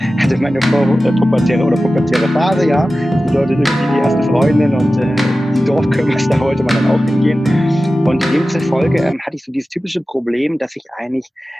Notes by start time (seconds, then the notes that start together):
Already playing: A1 B2 C3 F#3 A3 B3 C4 D#4
0.24 F#2 C4, kick
0.61 C3 F#3 A3 B3 D#4, clap
1.00 A3
1.37 B1 B2 D3 F3 G#3 B3 E4 F4, kick
1.76 G#3
1.98 muted fingered electric bass stroke, kick
2.14 D4, clap
2.52 G#3, muted fingered electric bass stroke
2.74 B1, kick
2.90 F4
3.12 B2, kick
3.28 B1 D4, kick
3.50 C2
3.66 D2 D4 F4 B4 B5, clap
3.89 B3 G#4 G#5
4.04 B1 G#3 E4 E5
4.26 C2 F3 D4
4.41 A1 A2 C3 G3 A3 B3 D4, kick
4.80 G3, kick
5.02 kick
5.18 C4, clap
5.56 G3, muted fingered electric bass stroke
5.78 G1, kick
5.94 D4
6.32 E2 C4, kick
6.69 C3 G3 A3 B3 D4, clap
7.08 G3
7.45 D2 D3 F3 G3 C4 E4 F4, kick
7.84 G3
8.05 muted fingered electric bass stroke, kick
8.21 C4, clap
8.59 G3, muted fingered electric bass stroke
8.82 C2, kick
8.97 F4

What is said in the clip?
hatte meine vorpubertäre oder pubertäre Phase, ja. Das mhm. bedeutet irgendwie die erste Freundin und äh, die Dorfkirmes, da wollte man dann auch hingehen. Und demzufolge ähm, hatte ich so dieses typische Problem, dass ich eigentlich